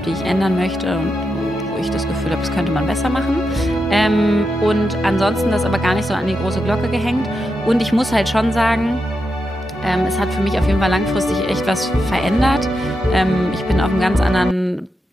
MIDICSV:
0, 0, Header, 1, 13, 480
1, 0, Start_track
1, 0, Tempo, 882353
1, 16, Time_signature, 4, 2, 24, 8
1, 7892, End_track
2, 0, Start_track
2, 0, Title_t, "Violin section"
2, 0, Program_c, 0, 48
2, 17, Note_on_c, 0, 80, 45
2, 248, Note_off_c, 0, 80, 0
2, 255, Note_on_c, 0, 80, 36
2, 491, Note_off_c, 0, 80, 0
2, 498, Note_on_c, 0, 80, 43
2, 732, Note_off_c, 0, 80, 0
2, 739, Note_on_c, 0, 80, 41
2, 968, Note_off_c, 0, 80, 0
2, 975, Note_on_c, 0, 80, 42
2, 1211, Note_off_c, 0, 80, 0
2, 1217, Note_on_c, 0, 80, 39
2, 1447, Note_off_c, 0, 80, 0
2, 1454, Note_on_c, 0, 80, 43
2, 1685, Note_off_c, 0, 80, 0
2, 1692, Note_on_c, 0, 80, 47
2, 1923, Note_off_c, 0, 80, 0
2, 1929, Note_on_c, 0, 80, 54
2, 2164, Note_off_c, 0, 80, 0
2, 2171, Note_on_c, 0, 80, 41
2, 2401, Note_off_c, 0, 80, 0
2, 2408, Note_on_c, 0, 80, 50
2, 2644, Note_off_c, 0, 80, 0
2, 2650, Note_on_c, 0, 80, 44
2, 2883, Note_off_c, 0, 80, 0
2, 2890, Note_on_c, 0, 80, 47
2, 3123, Note_off_c, 0, 80, 0
2, 3130, Note_on_c, 0, 80, 42
2, 3366, Note_off_c, 0, 80, 0
2, 3372, Note_on_c, 0, 80, 42
2, 3601, Note_off_c, 0, 80, 0
2, 3608, Note_on_c, 0, 80, 38
2, 3847, Note_off_c, 0, 80, 0
2, 3848, Note_on_c, 0, 81, 44
2, 4080, Note_off_c, 0, 81, 0
2, 4087, Note_on_c, 0, 81, 35
2, 4323, Note_off_c, 0, 81, 0
2, 4329, Note_on_c, 0, 81, 35
2, 4563, Note_off_c, 0, 81, 0
2, 4569, Note_on_c, 0, 81, 35
2, 4803, Note_off_c, 0, 81, 0
2, 4809, Note_on_c, 0, 81, 35
2, 5046, Note_off_c, 0, 81, 0
2, 5052, Note_on_c, 0, 81, 31
2, 5287, Note_off_c, 0, 81, 0
2, 5293, Note_on_c, 0, 81, 31
2, 5295, Note_on_c, 0, 78, 45
2, 5527, Note_off_c, 0, 81, 0
2, 5533, Note_on_c, 0, 81, 41
2, 5754, Note_off_c, 0, 78, 0
2, 5770, Note_off_c, 0, 81, 0
2, 5776, Note_on_c, 0, 74, 60
2, 6252, Note_on_c, 0, 71, 58
2, 6256, Note_off_c, 0, 74, 0
2, 6494, Note_off_c, 0, 71, 0
2, 6496, Note_on_c, 0, 69, 48
2, 6614, Note_on_c, 0, 73, 42
2, 6616, Note_off_c, 0, 69, 0
2, 6732, Note_on_c, 0, 71, 49
2, 6735, Note_off_c, 0, 73, 0
2, 7205, Note_off_c, 0, 71, 0
2, 7215, Note_on_c, 0, 69, 58
2, 7695, Note_on_c, 0, 71, 68
2, 7696, Note_off_c, 0, 69, 0
2, 7892, Note_off_c, 0, 71, 0
2, 7892, End_track
3, 0, Start_track
3, 0, Title_t, "Trumpet"
3, 0, Program_c, 1, 56
3, 5775, Note_on_c, 1, 74, 43
3, 5956, Note_off_c, 1, 74, 0
3, 6737, Note_on_c, 1, 74, 49
3, 6916, Note_off_c, 1, 74, 0
3, 7693, Note_on_c, 1, 74, 47
3, 7874, Note_off_c, 1, 74, 0
3, 7892, End_track
4, 0, Start_track
4, 0, Title_t, "Viola section"
4, 0, Program_c, 2, 48
4, 23, Note_on_c, 2, 76, 43
4, 24, Note_on_c, 2, 73, 44
4, 254, Note_off_c, 2, 73, 0
4, 254, Note_off_c, 2, 76, 0
4, 260, Note_on_c, 2, 76, 38
4, 261, Note_on_c, 2, 73, 37
4, 493, Note_off_c, 2, 73, 0
4, 494, Note_off_c, 2, 76, 0
4, 499, Note_on_c, 2, 73, 42
4, 500, Note_on_c, 2, 76, 37
4, 733, Note_off_c, 2, 73, 0
4, 733, Note_off_c, 2, 76, 0
4, 745, Note_on_c, 2, 76, 43
4, 747, Note_on_c, 2, 73, 40
4, 976, Note_off_c, 2, 76, 0
4, 977, Note_off_c, 2, 73, 0
4, 982, Note_on_c, 2, 76, 46
4, 983, Note_on_c, 2, 73, 47
4, 1215, Note_off_c, 2, 73, 0
4, 1215, Note_off_c, 2, 76, 0
4, 1222, Note_on_c, 2, 73, 47
4, 1224, Note_on_c, 2, 76, 48
4, 1454, Note_off_c, 2, 73, 0
4, 1456, Note_off_c, 2, 76, 0
4, 1465, Note_on_c, 2, 73, 44
4, 1466, Note_on_c, 2, 76, 45
4, 1695, Note_off_c, 2, 76, 0
4, 1696, Note_off_c, 2, 73, 0
4, 1701, Note_on_c, 2, 76, 47
4, 1702, Note_on_c, 2, 73, 46
4, 1934, Note_off_c, 2, 73, 0
4, 1934, Note_off_c, 2, 76, 0
4, 1943, Note_on_c, 2, 71, 52
4, 1944, Note_on_c, 2, 76, 52
4, 2175, Note_off_c, 2, 71, 0
4, 2176, Note_off_c, 2, 76, 0
4, 2184, Note_on_c, 2, 71, 50
4, 2184, Note_on_c, 2, 76, 50
4, 2416, Note_off_c, 2, 71, 0
4, 2416, Note_off_c, 2, 76, 0
4, 2425, Note_on_c, 2, 71, 52
4, 2425, Note_on_c, 2, 76, 49
4, 2655, Note_off_c, 2, 76, 0
4, 2656, Note_off_c, 2, 71, 0
4, 2661, Note_on_c, 2, 76, 47
4, 2663, Note_on_c, 2, 71, 47
4, 2893, Note_off_c, 2, 71, 0
4, 2894, Note_off_c, 2, 76, 0
4, 2900, Note_on_c, 2, 71, 51
4, 2900, Note_on_c, 2, 76, 51
4, 3131, Note_off_c, 2, 76, 0
4, 3133, Note_off_c, 2, 71, 0
4, 3138, Note_on_c, 2, 76, 47
4, 3139, Note_on_c, 2, 71, 47
4, 3372, Note_off_c, 2, 76, 0
4, 3373, Note_off_c, 2, 71, 0
4, 3382, Note_on_c, 2, 71, 41
4, 3384, Note_on_c, 2, 76, 44
4, 3610, Note_off_c, 2, 76, 0
4, 3611, Note_off_c, 2, 71, 0
4, 3617, Note_on_c, 2, 71, 37
4, 3617, Note_on_c, 2, 76, 38
4, 3852, Note_off_c, 2, 71, 0
4, 3852, Note_off_c, 2, 76, 0
4, 3856, Note_on_c, 2, 74, 41
4, 3857, Note_on_c, 2, 78, 39
4, 4087, Note_off_c, 2, 74, 0
4, 4088, Note_off_c, 2, 78, 0
4, 4093, Note_on_c, 2, 74, 38
4, 4095, Note_on_c, 2, 78, 35
4, 4330, Note_off_c, 2, 74, 0
4, 4331, Note_off_c, 2, 78, 0
4, 4337, Note_on_c, 2, 78, 37
4, 4338, Note_on_c, 2, 74, 37
4, 4567, Note_off_c, 2, 78, 0
4, 4570, Note_off_c, 2, 74, 0
4, 4574, Note_on_c, 2, 78, 37
4, 4577, Note_on_c, 2, 74, 36
4, 4809, Note_off_c, 2, 78, 0
4, 4812, Note_off_c, 2, 74, 0
4, 4815, Note_on_c, 2, 78, 39
4, 4818, Note_on_c, 2, 74, 37
4, 5049, Note_off_c, 2, 78, 0
4, 5051, Note_off_c, 2, 74, 0
4, 5056, Note_on_c, 2, 78, 33
4, 5057, Note_on_c, 2, 74, 34
4, 5285, Note_off_c, 2, 74, 0
4, 5286, Note_off_c, 2, 78, 0
4, 5292, Note_on_c, 2, 74, 32
4, 5292, Note_on_c, 2, 78, 36
4, 5529, Note_off_c, 2, 74, 0
4, 5529, Note_off_c, 2, 78, 0
4, 5536, Note_on_c, 2, 74, 32
4, 5537, Note_on_c, 2, 78, 30
4, 5764, Note_off_c, 2, 74, 0
4, 5769, Note_on_c, 2, 69, 52
4, 5771, Note_on_c, 2, 74, 44
4, 5772, Note_off_c, 2, 78, 0
4, 5884, Note_off_c, 2, 69, 0
4, 5894, Note_on_c, 2, 69, 37
4, 5937, Note_off_c, 2, 69, 0
4, 6016, Note_on_c, 2, 66, 36
4, 6059, Note_off_c, 2, 66, 0
4, 6133, Note_on_c, 2, 69, 55
4, 6239, Note_off_c, 2, 69, 0
4, 6246, Note_on_c, 2, 69, 43
4, 6290, Note_off_c, 2, 69, 0
4, 6370, Note_on_c, 2, 66, 40
4, 6414, Note_off_c, 2, 66, 0
4, 6492, Note_on_c, 2, 69, 62
4, 6606, Note_off_c, 2, 69, 0
4, 6735, Note_on_c, 2, 69, 54
4, 6847, Note_off_c, 2, 69, 0
4, 6856, Note_on_c, 2, 69, 39
4, 6899, Note_off_c, 2, 69, 0
4, 6975, Note_on_c, 2, 66, 45
4, 7018, Note_off_c, 2, 66, 0
4, 7094, Note_on_c, 2, 69, 52
4, 7207, Note_off_c, 2, 69, 0
4, 7214, Note_on_c, 2, 69, 45
4, 7257, Note_off_c, 2, 69, 0
4, 7331, Note_on_c, 2, 66, 45
4, 7375, Note_off_c, 2, 66, 0
4, 7448, Note_on_c, 2, 69, 51
4, 7562, Note_off_c, 2, 69, 0
4, 7568, Note_on_c, 2, 69, 53
4, 7612, Note_off_c, 2, 69, 0
4, 7672, Note_off_c, 2, 74, 0
4, 7687, Note_on_c, 2, 74, 51
4, 7689, Note_on_c, 2, 71, 49
4, 7804, Note_off_c, 2, 71, 0
4, 7813, Note_on_c, 2, 71, 42
4, 7857, Note_off_c, 2, 71, 0
4, 7892, Note_off_c, 2, 74, 0
4, 7892, End_track
5, 0, Start_track
5, 0, Title_t, "Flute section"
5, 0, Program_c, 3, 73
5, 5299, Note_on_c, 3, 78, 47
5, 5756, Note_off_c, 3, 78, 0
5, 5779, Note_on_c, 3, 74, 64
5, 6248, Note_off_c, 3, 74, 0
5, 6259, Note_on_c, 3, 71, 60
5, 6497, Note_on_c, 3, 69, 48
5, 6498, Note_off_c, 3, 71, 0
5, 6616, Note_off_c, 3, 69, 0
5, 6618, Note_on_c, 3, 73, 48
5, 6731, Note_on_c, 3, 71, 52
5, 6737, Note_off_c, 3, 73, 0
5, 7214, Note_off_c, 3, 71, 0
5, 7215, Note_on_c, 3, 69, 56
5, 7686, Note_off_c, 3, 69, 0
5, 7696, Note_on_c, 3, 71, 72
5, 7892, Note_off_c, 3, 71, 0
5, 7892, End_track
6, 0, Start_track
6, 0, Title_t, "Violin section"
6, 0, Program_c, 4, 48
6, 21, Note_on_c, 4, 68, 47
6, 254, Note_off_c, 4, 68, 0
6, 260, Note_on_c, 4, 66, 40
6, 498, Note_off_c, 4, 66, 0
6, 501, Note_on_c, 4, 68, 43
6, 734, Note_off_c, 4, 68, 0
6, 742, Note_on_c, 4, 69, 49
6, 979, Note_off_c, 4, 69, 0
6, 980, Note_on_c, 4, 68, 58
6, 1458, Note_off_c, 4, 68, 0
6, 1460, Note_on_c, 4, 73, 63
6, 1938, Note_off_c, 4, 73, 0
6, 1938, Note_on_c, 4, 71, 55
6, 2176, Note_on_c, 4, 69, 59
6, 2177, Note_off_c, 4, 71, 0
6, 2416, Note_off_c, 4, 69, 0
6, 2420, Note_on_c, 4, 68, 48
6, 2653, Note_off_c, 4, 68, 0
6, 2655, Note_on_c, 4, 71, 72
6, 3361, Note_off_c, 4, 71, 0
6, 3376, Note_on_c, 4, 73, 55
6, 3612, Note_on_c, 4, 71, 50
6, 3616, Note_off_c, 4, 73, 0
6, 3849, Note_off_c, 4, 71, 0
6, 3851, Note_on_c, 4, 66, 45
6, 5512, Note_off_c, 4, 66, 0
6, 5773, Note_on_c, 4, 78, 53
6, 5775, Note_on_c, 4, 74, 55
6, 7673, Note_off_c, 4, 78, 0
6, 7674, Note_off_c, 4, 74, 0
6, 7696, Note_on_c, 4, 74, 57
6, 7696, Note_on_c, 4, 78, 59
6, 7892, Note_off_c, 4, 74, 0
6, 7892, Note_off_c, 4, 78, 0
6, 7892, End_track
7, 0, Start_track
7, 0, Title_t, "Pipe organ"
7, 0, Program_c, 5, 19
7, 5770, Note_on_c, 5, 69, 50
7, 5772, Note_on_c, 5, 62, 49
7, 5772, Note_on_c, 5, 66, 47
7, 5773, Note_on_c, 5, 74, 50
7, 7671, Note_off_c, 5, 69, 0
7, 7672, Note_off_c, 5, 62, 0
7, 7672, Note_off_c, 5, 66, 0
7, 7673, Note_off_c, 5, 74, 0
7, 7698, Note_on_c, 5, 74, 58
7, 7699, Note_on_c, 5, 71, 54
7, 7700, Note_on_c, 5, 66, 52
7, 7701, Note_on_c, 5, 62, 55
7, 7892, Note_off_c, 5, 62, 0
7, 7892, Note_off_c, 5, 66, 0
7, 7892, Note_off_c, 5, 71, 0
7, 7892, Note_off_c, 5, 74, 0
7, 7892, End_track
8, 0, Start_track
8, 0, Title_t, "French horn section"
8, 0, Program_c, 6, 60
8, 19, Note_on_c, 6, 61, 67
8, 732, Note_on_c, 6, 64, 64
8, 738, Note_off_c, 6, 61, 0
8, 964, Note_off_c, 6, 64, 0
8, 971, Note_on_c, 6, 64, 70
8, 1209, Note_off_c, 6, 64, 0
8, 1210, Note_on_c, 6, 61, 74
8, 1918, Note_off_c, 6, 61, 0
8, 1933, Note_on_c, 6, 64, 86
8, 2890, Note_on_c, 6, 59, 75
8, 2895, Note_off_c, 6, 64, 0
8, 3280, Note_off_c, 6, 59, 0
8, 3372, Note_on_c, 6, 56, 62
8, 3845, Note_off_c, 6, 56, 0
8, 3854, Note_on_c, 6, 56, 58
8, 4325, Note_off_c, 6, 56, 0
8, 4337, Note_on_c, 6, 57, 45
8, 5295, Note_on_c, 6, 66, 52
8, 5297, Note_off_c, 6, 57, 0
8, 5754, Note_off_c, 6, 66, 0
8, 5780, Note_on_c, 6, 62, 66
8, 6249, Note_off_c, 6, 62, 0
8, 6258, Note_on_c, 6, 59, 64
8, 6492, Note_off_c, 6, 59, 0
8, 6502, Note_on_c, 6, 57, 54
8, 6619, Note_off_c, 6, 57, 0
8, 6624, Note_on_c, 6, 61, 64
8, 6733, Note_on_c, 6, 59, 60
8, 6740, Note_off_c, 6, 61, 0
8, 7211, Note_on_c, 6, 57, 61
8, 7215, Note_off_c, 6, 59, 0
8, 7684, Note_off_c, 6, 57, 0
8, 7694, Note_on_c, 6, 59, 83
8, 7892, Note_off_c, 6, 59, 0
8, 7892, End_track
9, 0, Start_track
9, 0, Title_t, "Trombone section"
9, 0, Program_c, 7, 61
9, 5778, Note_on_c, 7, 45, 47
9, 5782, Note_on_c, 7, 54, 46
9, 5957, Note_off_c, 7, 45, 0
9, 5959, Note_off_c, 7, 54, 0
9, 6731, Note_on_c, 7, 45, 47
9, 6735, Note_on_c, 7, 54, 53
9, 6913, Note_off_c, 7, 45, 0
9, 6915, Note_off_c, 7, 54, 0
9, 7691, Note_on_c, 7, 47, 46
9, 7691, Note_on_c, 7, 54, 48
9, 7873, Note_off_c, 7, 47, 0
9, 7873, Note_off_c, 7, 54, 0
9, 7892, End_track
10, 0, Start_track
10, 0, Title_t, "Cello section"
10, 0, Program_c, 8, 48
10, 19, Note_on_c, 8, 37, 50
10, 441, Note_off_c, 8, 37, 0
10, 499, Note_on_c, 8, 37, 48
10, 921, Note_off_c, 8, 37, 0
10, 979, Note_on_c, 8, 37, 56
10, 1401, Note_off_c, 8, 37, 0
10, 1460, Note_on_c, 8, 37, 51
10, 1882, Note_off_c, 8, 37, 0
10, 1934, Note_on_c, 8, 40, 61
10, 2359, Note_off_c, 8, 40, 0
10, 2411, Note_on_c, 8, 40, 59
10, 2837, Note_off_c, 8, 40, 0
10, 2894, Note_on_c, 8, 40, 63
10, 3319, Note_off_c, 8, 40, 0
10, 3375, Note_on_c, 8, 40, 51
10, 3799, Note_off_c, 8, 40, 0
10, 3854, Note_on_c, 8, 38, 46
10, 4279, Note_off_c, 8, 38, 0
10, 4336, Note_on_c, 8, 38, 44
10, 4759, Note_off_c, 8, 38, 0
10, 4814, Note_on_c, 8, 38, 43
10, 5239, Note_off_c, 8, 38, 0
10, 5298, Note_on_c, 8, 38, 41
10, 5298, Note_on_c, 8, 66, 49
10, 5720, Note_off_c, 8, 38, 0
10, 5755, Note_off_c, 8, 66, 0
10, 5779, Note_on_c, 8, 62, 55
10, 6255, Note_on_c, 8, 59, 57
10, 6258, Note_off_c, 8, 62, 0
10, 6496, Note_off_c, 8, 59, 0
10, 6496, Note_on_c, 8, 57, 49
10, 6615, Note_on_c, 8, 61, 45
10, 6616, Note_off_c, 8, 57, 0
10, 6736, Note_off_c, 8, 61, 0
10, 6738, Note_on_c, 8, 59, 51
10, 7214, Note_on_c, 8, 57, 55
10, 7217, Note_off_c, 8, 59, 0
10, 7686, Note_off_c, 8, 57, 0
10, 7695, Note_on_c, 8, 59, 69
10, 7892, Note_off_c, 8, 59, 0
10, 7892, End_track
11, 0, Start_track
11, 0, Title_t, "Double bass section"
11, 0, Program_c, 10, 48
11, 19, Note_on_c, 10, 37, 51
11, 441, Note_off_c, 10, 37, 0
11, 497, Note_on_c, 10, 37, 42
11, 920, Note_off_c, 10, 37, 0
11, 978, Note_on_c, 10, 37, 50
11, 1401, Note_off_c, 10, 37, 0
11, 1459, Note_on_c, 10, 37, 61
11, 1881, Note_off_c, 10, 37, 0
11, 1936, Note_on_c, 10, 28, 61
11, 2360, Note_off_c, 10, 28, 0
11, 2415, Note_on_c, 10, 28, 55
11, 2839, Note_off_c, 10, 28, 0
11, 2896, Note_on_c, 10, 28, 55
11, 3320, Note_off_c, 10, 28, 0
11, 3374, Note_on_c, 10, 28, 56
11, 3798, Note_off_c, 10, 28, 0
11, 3856, Note_on_c, 10, 38, 47
11, 4280, Note_off_c, 10, 38, 0
11, 4333, Note_on_c, 10, 38, 41
11, 4758, Note_off_c, 10, 38, 0
11, 4817, Note_on_c, 10, 38, 43
11, 5240, Note_off_c, 10, 38, 0
11, 5291, Note_on_c, 10, 38, 44
11, 5717, Note_off_c, 10, 38, 0
11, 5773, Note_on_c, 10, 38, 57
11, 5817, Note_off_c, 10, 38, 0
11, 5894, Note_on_c, 10, 38, 38
11, 5937, Note_off_c, 10, 38, 0
11, 6013, Note_on_c, 10, 38, 39
11, 6057, Note_off_c, 10, 38, 0
11, 6134, Note_on_c, 10, 38, 59
11, 6177, Note_off_c, 10, 38, 0
11, 6253, Note_on_c, 10, 38, 41
11, 6296, Note_off_c, 10, 38, 0
11, 6374, Note_on_c, 10, 38, 37
11, 6417, Note_off_c, 10, 38, 0
11, 6492, Note_on_c, 10, 38, 56
11, 6536, Note_off_c, 10, 38, 0
11, 6732, Note_on_c, 10, 38, 49
11, 6775, Note_off_c, 10, 38, 0
11, 6853, Note_on_c, 10, 38, 44
11, 6896, Note_off_c, 10, 38, 0
11, 6974, Note_on_c, 10, 38, 41
11, 7017, Note_off_c, 10, 38, 0
11, 7092, Note_on_c, 10, 38, 61
11, 7135, Note_off_c, 10, 38, 0
11, 7212, Note_on_c, 10, 38, 47
11, 7256, Note_off_c, 10, 38, 0
11, 7333, Note_on_c, 10, 38, 38
11, 7377, Note_off_c, 10, 38, 0
11, 7450, Note_on_c, 10, 38, 59
11, 7493, Note_off_c, 10, 38, 0
11, 7573, Note_on_c, 10, 38, 42
11, 7617, Note_off_c, 10, 38, 0
11, 7692, Note_on_c, 10, 35, 59
11, 7736, Note_off_c, 10, 35, 0
11, 7811, Note_on_c, 10, 35, 39
11, 7854, Note_off_c, 10, 35, 0
11, 7892, End_track
12, 0, Start_track
12, 0, Title_t, "Tuba"
12, 0, Program_c, 11, 58
12, 5772, Note_on_c, 11, 38, 56
12, 5821, Note_off_c, 11, 38, 0
12, 6016, Note_on_c, 11, 38, 41
12, 6064, Note_off_c, 11, 38, 0
12, 6253, Note_on_c, 11, 38, 38
12, 6301, Note_off_c, 11, 38, 0
12, 6495, Note_on_c, 11, 38, 53
12, 6543, Note_off_c, 11, 38, 0
12, 6734, Note_on_c, 11, 38, 58
12, 6783, Note_off_c, 11, 38, 0
12, 6971, Note_on_c, 11, 38, 41
12, 7020, Note_off_c, 11, 38, 0
12, 7216, Note_on_c, 11, 38, 41
12, 7264, Note_off_c, 11, 38, 0
12, 7453, Note_on_c, 11, 38, 62
12, 7501, Note_off_c, 11, 38, 0
12, 7691, Note_on_c, 11, 35, 58
12, 7740, Note_off_c, 11, 35, 0
12, 7892, End_track
13, 0, Start_track
13, 0, Title_t, "Taiko and cinematic ensemble drums"
13, 1937, Note_on_c, 9, 41, 56
13, 1991, Note_off_c, 9, 41, 0
13, 5776, Note_on_c, 9, 41, 80
13, 5830, Note_off_c, 9, 41, 0
13, 6496, Note_on_c, 9, 41, 74
13, 6550, Note_off_c, 9, 41, 0
13, 6737, Note_on_c, 9, 41, 65
13, 6791, Note_off_c, 9, 41, 0
13, 7095, Note_on_c, 9, 41, 67
13, 7149, Note_off_c, 9, 41, 0
13, 7454, Note_on_c, 9, 41, 63
13, 7508, Note_off_c, 9, 41, 0
13, 7695, Note_on_c, 9, 41, 87
13, 7750, Note_off_c, 9, 41, 0
13, 7892, End_track
0, 0, End_of_file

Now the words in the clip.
die ich ändern möchte und wo, wo ich das Gefühl habe, das könnte man besser machen. Ähm, und ansonsten das aber gar nicht so an die große Glocke gehängt. Und ich muss halt schon sagen, ähm, es hat für mich auf jeden Fall langfristig echt was verändert. Ähm, ich bin auf einem ganz anderen